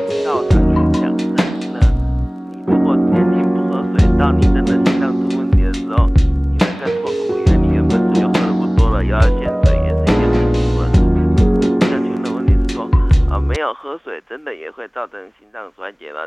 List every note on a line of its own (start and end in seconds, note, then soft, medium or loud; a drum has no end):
0.00 0.52 A#4 medium
0.00 0.53 C#5 medium
0.00 0.52 D#5 medium
0.07 0.31 G#4 medium
0.07 open hi-hat soft
0.07 shaker medium
0.34 0.74 F#4 medium
0.50 0.91 D#2 loud
0.50 1.77 F#3 medium
0.50 1.78 A#3 medium
0.50 1.79 C#4 medium
0.50 kick loud
0.50 closed hi-hat medium
0.50 shaker medium
0.55 1.79 D#4 medium
0.76 high woodblock medium
0.94 closed hi-hat medium
0.94 high woodblock medium
0.94 shaker soft
1.19 closed hi-hat medium
1.38 snare medium
1.38 closed hi-hat medium
1.38 shaker medium
1.61 closed hi-hat medium
1.81 2.22 B1 medium
1.81 kick medium
1.81 closed hi-hat medium
1.81 shaker medium
2.68 3.01 F#3 medium
2.68 3.01 A#3 medium
2.68 3.02 C#4 medium
2.72 3.03 D#4 medium
3.12 3.19 F3 medium
3.12 3.78 A#3 medium
3.12 3.78 C#4 medium
3.12 3.79 F4 loud
3.18 3.80 F#3 medium
3.98 4.39 D#2 loud
3.98 4.31 F#3 medium
3.98 4.32 A#3 medium
3.98 4.33 C#4 medium
3.98 kick loud
3.98 closed hi-hat medium
4.02 4.33 F4 medium
4.42 4.59 F#3 medium
4.42 4.60 A#3 medium
4.42 4.61 C#4 medium
4.42 4.61 F4 medium
4.42 kick medium
4.42 closed hi-hat medium
4.66 5.92 F#3 medium
4.66 5.92 A#3 medium
4.66 5.93 C#4 medium
4.66 closed hi-hat medium
4.70 5.94 F4 medium
4.86 snare medium
4.86 closed hi-hat medium
5.30 closed hi-hat medium
5.53 kick loud
5.74 closed hi-hat medium
5.98 kick medium
6.16 6.57 C#2 medium
6.16 kick medium
6.16 closed hi-hat soft
6.60 snare loud
6.60 closed hi-hat medium
6.85 7.03 A#4 medium
6.85 snare soft
7.05 7.27 G#4 medium
7.05 open hi-hat soft
7.29 7.69 F#4 medium
7.47 7.88 D#2 loud
7.47 7.79 F#3 medium
7.47 7.80 A#3 medium
7.47 7.81 C#4 medium
7.47 kick loud
7.47 closed hi-hat medium
7.51 7.81 D#4 medium
7.89 8.07 F#3 medium
7.89 8.08 A#3 medium
7.89 8.08 C#4 medium
7.89 closed hi-hat medium
7.93 8.09 F4 medium
8.14 9.40 F#3 medium
8.14 9.40 A#3 medium
8.14 9.41 C#4 medium
8.14 9.42 D#4 medium
8.14 closed hi-hat medium
8.34 snare loud
8.34 closed hi-hat medium
8.78 9.18 B1 medium
8.78 kick medium
8.78 closed hi-hat medium
9.20 9.44 B4 medium
9.20 kick medium
9.20 closed hi-hat medium
9.46 9.63 D#5 medium
9.46 muted fingered electric bass stroke soft
9.63 10.05 D#2 medium
9.63 9.87 C#5 medium
9.63 kick medium
9.63 closed hi-hat medium
9.89 10.30 A#4 medium
10.06 10.91 A#1 loud
10.06 10.78 G#3 loud
10.06 10.79 B3 medium
10.06 10.80 D4 medium
10.06 10.16 D#4 medium
10.06 snare loud
10.06 closed hi-hat medium
10.17 10.84 F4 loud
10.33 snare soft
10.54 open hi-hat soft
10.93 11.35 D#2 loud
10.93 11.27 F#3 medium
10.93 11.27 A#3 medium
10.93 11.28 C#4 medium
10.93 11.29 F4 medium
10.93 kick loud
10.93 closed hi-hat medium
10.93 shaker medium
11.37 11.55 F#3 medium
11.37 11.55 A#3 medium
11.37 11.56 C#4 medium
11.37 kick medium
11.37 closed hi-hat medium
11.37 shaker soft
11.41 11.57 G#4 medium
11.61 12.87 F#3 medium
11.61 12.88 A#3 medium
11.61 12.88 C#4 medium
11.61 closed hi-hat medium
11.65 12.89 F4 medium
11.81 snare loud
11.81 closed hi-hat medium
11.81 shaker medium
12.25 closed hi-hat medium
12.25 shaker medium
12.48 kick loud
12.68 closed hi-hat medium
12.68 shaker medium
12.93 kick medium
12.93 high woodblock medium
13.11 13.52 C#2 medium
13.11 kick medium
13.11 closed hi-hat medium
13.11 shaker medium